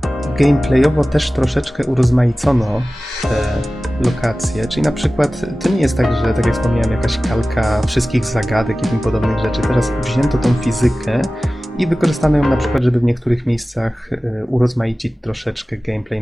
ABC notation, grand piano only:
X:1
M:4/4
L:1/8
Q:1/4=75
K:Cphr
V:1 name="Grand piano"
[C,G,B,Ec] [C,G,B,DEF]4 z3 | [D,A,EFc]4 z3 [D,A,EFe] | [C,G,DEBc]4 z3 [C,G,EBc] | [A,,A,GB=Bc]4 z3 [A,,A,G_Bc] |]